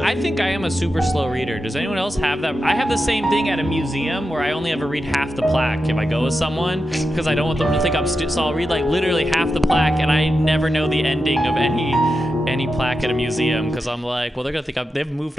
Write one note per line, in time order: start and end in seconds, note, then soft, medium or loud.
0.00 0.98 F1 medium
0.00 0.16 C#3 soft
0.00 1.04 B3 soft
0.00 0.43 G#4 soft
0.00 1.00 C#5 medium
0.16 0.86 C#3 soft
0.60 1.02 F2 soft
0.97 3.20 F#1 soft
0.97 2.69 F#5 medium
1.39 1.99 C#3 soft
1.77 2.37 A#3 soft
2.15 2.74 F#4 soft
2.52 3.11 C#3 soft
2.67 3.25 G#5 medium
2.89 3.49 C#2 soft
3.23 3.86 C#3 soft
3.23 5.44 A#5 medium
3.63 4.22 C#2 soft
4.01 4.58 A#3 soft
4.36 4.94 F#4 soft
4.72 5.30 C#3 soft
5.07 5.45 C#2 soft
5.42 7.60 D#2 medium
5.42 7.63 D#5 medium
5.82 6.42 D#3 soft
6.19 6.78 A#3 soft
6.56 7.14 F#4 soft
6.92 7.50 D#3 soft
7.28 7.64 A#2 medium
7.61 9.69 D2 medium
7.61 9.71 D5 medium
7.99 8.55 F3 soft
8.34 8.90 A#3 soft
8.69 9.24 G#4 medium
9.03 9.59 F3 soft
9.39 9.73 D3 soft
9.70 11.93 D#2 medium
9.70 11.40 F#5 medium
10.08 10.68 D#3 medium
10.44 11.07 D#4 soft
10.83 11.45 F#4 medium
11.21 11.82 D#3 medium
11.36 11.94 G#5 medium
11.58 12.18 A#2 medium
11.93 12.54 D#3 soft
11.93 13.76 A#5 medium
12.33 12.89 A#2 medium
12.67 13.24 D#4 medium
13.03 13.59 F#4 medium
13.37 13.76 D#3 medium
13.73 13.76 A#2 medium